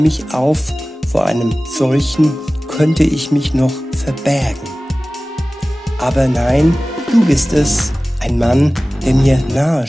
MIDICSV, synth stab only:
0, 0, Header, 1, 2, 480
1, 0, Start_track
1, 0, Tempo, 483871
1, 1502, Time_signature, 4, 2, 24, 8
1, 9490, End_track
2, 0, Start_track
2, 0, Title_t, "Synth stab"
2, 0, Program_c, 0, 62
2, 200, Note_on_c, 0, 56, 74
2, 200, Note_on_c, 0, 60, 67
2, 200, Note_on_c, 0, 65, 71
2, 200, Note_on_c, 0, 72, 87
2, 309, Note_off_c, 0, 56, 0
2, 309, Note_off_c, 0, 60, 0
2, 309, Note_off_c, 0, 65, 0
2, 309, Note_off_c, 0, 72, 0
2, 2120, Note_on_c, 0, 56, 98
2, 2121, Note_on_c, 0, 60, 87
2, 2121, Note_on_c, 0, 65, 86
2, 2121, Note_on_c, 0, 72, 107
2, 2229, Note_off_c, 0, 56, 0
2, 2229, Note_off_c, 0, 60, 0
2, 2229, Note_off_c, 0, 65, 0
2, 2229, Note_off_c, 0, 72, 0
2, 4040, Note_on_c, 0, 56, 78
2, 4040, Note_on_c, 0, 60, 70
2, 4040, Note_on_c, 0, 65, 72
2, 4040, Note_on_c, 0, 72, 84
2, 4149, Note_off_c, 0, 56, 0
2, 4149, Note_off_c, 0, 60, 0
2, 4149, Note_off_c, 0, 65, 0
2, 4149, Note_off_c, 0, 72, 0
2, 6541, Note_on_c, 0, 56, 82
2, 6541, Note_on_c, 0, 60, 72
2, 6541, Note_on_c, 0, 65, 75
2, 6541, Note_on_c, 0, 74, 85
2, 6686, Note_off_c, 0, 56, 0
2, 6686, Note_off_c, 0, 60, 0
2, 6686, Note_off_c, 0, 65, 0
2, 6686, Note_off_c, 0, 74, 0
2, 9490, End_track
0, 0, End_of_file